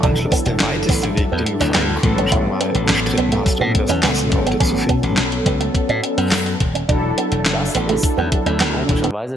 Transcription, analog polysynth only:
X:1
M:4/4
L:1/8
Q:1/4=105
K:A
V:1 name="Analog polysynth"
[F,DEA]6- [F,DEA] [F,B,CA]- | [F,B,CA]8- | [F,B,CA]6- [F,B,CA] z | [F,DEA]8 |]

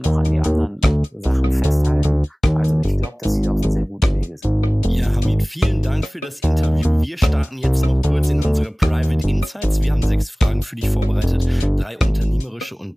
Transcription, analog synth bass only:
X:1
M:4/4
L:1/16
Q:1/4=75
K:Eb
V:1 name="Analog synth bass" clef=bass
E,,2 E,, z D,, z C,,2 D,,2 D,, z E,,2 G,,, z | A,,,2 A,,, z G,,, z A,,,2 F,,, G,,, A,,, z A,,,2 z2 | E,,2 E,, z D,, z C,,2 D,,2 D,, z E,,2 G,,, z | A,,,2 A,,, z G,,, z A,,,2 F,,,2 G,,, z A,,,2 z2 |]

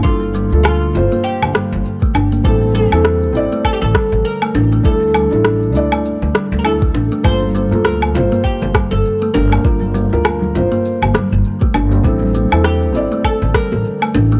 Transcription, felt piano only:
X:1
M:4/4
L:1/16
Q:"Swing 16ths" 1/4=100
K:Gdor
V:1 name="Felt piano"
[FA]3 [FA]3 [Fc]8- [Fc]2 | [CEA]3 [CEA]3 [CEd]8- [CEd]2 | [DEA]3 [DEA]3 [DEd]6 [DEA]4 | [B,FA]3 [B,FA]3 [Fc]8- [Fc]2 |
[FB]3 [FB]3 [Fc]8- [Fc]2 | [CEA]3 [CEA]3 [CEd]8- [CEd]2 |]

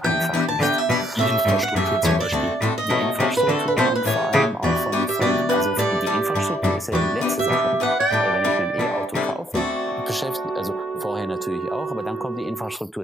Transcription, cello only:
X:1
M:4/4
L:1/8
Q:"Swing" 1/4=209
K:Dmix
V:1 name="Cello" clef=bass
E, E, E,2 D,2 B,,2 | A,,2 G,,2 F,,2 E,,2 | D,,2 A,,2 B,,2 C,2 | D,2 B,,2 A,,2 ^C,2 |
E,,4 B,,4 | A,,4 G,,2 F,,2 | E,,4 B,,4 | A,,4 B,,2 C,2 |
D,,8- | D,,8 |]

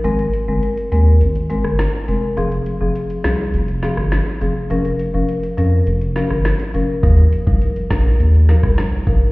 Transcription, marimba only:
X:1
M:4/4
L:1/16
Q:1/4=103
K:Fm
V:1 name="Marimba"
[A,CB]3 [A,CB] z2 [A,CB] z3 [A,CB] z3 [A,CB]2 | [F,CA]3 [F,CA] z2 [F,CA] z3 [F,CA] z3 [F,CA]2 | [F,DB]3 [F,DB] z2 [F,DB] z3 [F,DB] z3 [F,DB]2 | [F,EB]3 [F,EB] z2 [F,EB] z3 [F,EB] z3 [F,EB]2 |]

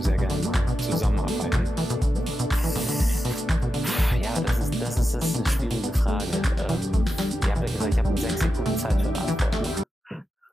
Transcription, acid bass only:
X:1
M:4/4
L:1/16
Q:1/4=122
K:Bm
V:1 name="Acid bass" clef=bass
E, B,, D, B, B,, B,, z E, B,, D, B, B,, B,, z E, B,, | D, B, B,, B,, z E, B,, D, B, B,, B,, z E, B,, D, B, | B,, B,, z E, B,, D, B, B,, B,, z E, B,, C, C, B,, B, | z A, B, G, E E, E, z A, B, G, E E, E, z A, |
B, G, E E, E, z A, B, G, E E, E, z A, B, G, |]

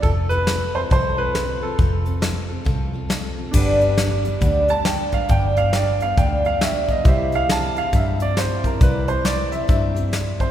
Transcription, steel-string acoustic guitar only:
X:1
M:4/4
L:1/8
Q:"Swing" 1/4=137
K:Gmix
V:1 name="Steel-string acoustic guitar"
[F,CFA] [CFA] [F,CFA] [CFA] [F,CFA] [CFA] [F,CFA] [CFA] | [F,CFA] [CFA] [F,CFA] [CFA] [F,CFA] [CFA] [F,CFA] [CFA] | [G,,D,G,B,DG] [G,B,DG] [G,B,DG] [G,B,DG] [G,,D,G,B,DG] [G,B,DG] [G,B,DG] [G,B,DG] | [G,,D,G,B,DG] [G,B,DG] [G,B,DG] [G,B,DG] [G,,D,G,B,DG] [G,B,DG] [G,B,DG] [G,B,DG] |
[C,G,CEG] [CEG] [G,CEG] [CEG] [C,G,CEG] [CEG] [G,CEG] [CEG] | [C,G,CEG] [CEG] [G,CEG] [CEG] [C,G,CEG] [CEG] [G,CEG] [CEG] |]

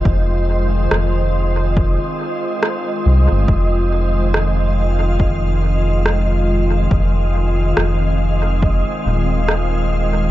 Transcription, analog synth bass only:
X:1
M:4/4
L:1/16
Q:"Swing 16ths" 1/4=70
K:Fm
V:1 name="Analog synth bass" clef=bass
F,,,4 F,,,4- F,,, z4 z C,, G,,, | F,,,16 | F,,,4 F,,,4- F,,, z E,,,6 |]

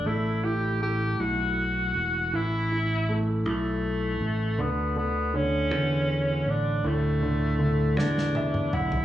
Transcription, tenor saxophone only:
X:1
M:6/8
L:1/8
Q:3/8=53
K:A
V:1 name="Tenor saxophone"
E =G G F3 | E2 z A,3 | B, B, C3 D | A,3 D2 E |]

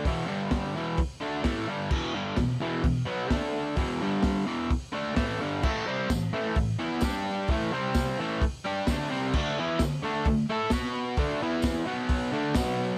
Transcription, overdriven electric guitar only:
X:1
M:4/4
L:1/8
Q:1/4=130
K:A
V:1 name="Overdriven electric guitar" clef=bass
[E,,B,,E,] [=G,,D,=G,]2 [E,,B,,E,] z [D,A,D] [A,,E,A,] [G,,D,G,] | [E,,B,,E,] [=G,,D,=G,] [E,,B,,] [E,,B,,E,] [E,,B,,] [B,,F,B,] [D,A,D]2 | [E,,B,,E,] [=G,,D,=G,]2 [E,,B,,E,] z [D,A,D] [A,,E,A,] [G,,D,G,] | [A,,E,A,] [=C,=G,=C] [A,,E,] [A,,E,A,] [A,,E,] [E,B,E] [G,D=G]2 |
[A,,E,A,] [=C,=G,=C]2 [A,,E,A,] z [G,D=G] [D,A,D] [C,G,C] | [D,A,D] [E,B,E] [D,A,] [D,A,D] [D,A,] [A,EA] [B,FB]2 | [D,A,D] [E,B,E]2 [B,,F,B,]2 [D,A,D] [B,,F,B,]2 |]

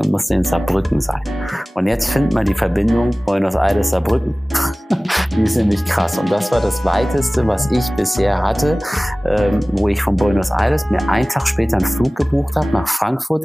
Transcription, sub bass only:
X:1
M:4/4
L:1/16
Q:"Swing 16ths" 1/4=74
K:Bdor
V:1 name="Sub bass" clef=bass
z B,,, A,,,2 G,,,3 z2 F,,, A,,,2 B,,,4 | z C,, D,,2 C,,3 z2 C,, E,,2 E,,2 z2 | B,,,3 B,,, D,, C,, B,,, z B,,,2 G,,, z F,,,2 B,,,2 | C,,3 B,,, C,, C,, B,,, z C,,2 B,,, z C,,3 z |]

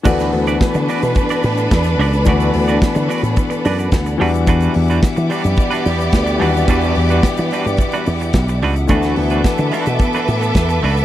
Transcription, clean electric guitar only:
X:1
M:4/4
L:1/16
Q:1/4=109
K:D
V:1 name="Clean electric guitar"
[DFBd]2 z [DFBd] z2 [DFBd] z2 [DFBd] z4 [DFBd] z | [DFBd]2 z [DFBd] z2 [DFBd] z3 [DFBd] [DFBd] z2 [G,DFB] z | [G,DFB]2 z [G,DFB] z2 [G,DFB] z2 [G,DFB] z4 [G,DFB] z | [G,DFB]2 z [G,DFB] z2 [G,DFB] z2 [G,DFB] z4 [G,DFB] z |
[A,DFB]2 z [A,DFB] z2 [A,DFB] z2 [A,DFB] z4 [A,DFB] z |]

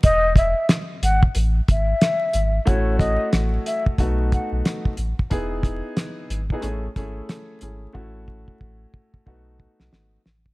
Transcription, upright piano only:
X:1
M:4/4
L:1/16
Q:"Swing 16ths" 1/4=91
K:E
V:1 name="Upright piano"
z16 | [A,CEF]8 [A,B,DF]6 z2 | [B,DEG]6 z [B,DEG] [A,CEG] z [A,CEG]4 [A,CEG]2 | [A,CEF]8 [A,B,DF]6 z2 |]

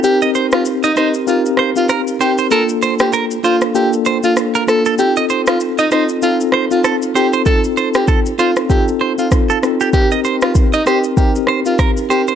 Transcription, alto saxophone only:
X:1
M:4/4
L:1/16
Q:"Swing 16ths" 1/4=97
K:Cdor
V:1 name="Alto saxophone"
G z2 F z E E z F z2 F z2 G z | A z2 G z2 F z G z2 F z2 A z | G z2 F z E E z F z2 F z2 G z | A z2 G z2 F z G z2 F z4 |
G z2 F z E G z G z2 F z2 G z |]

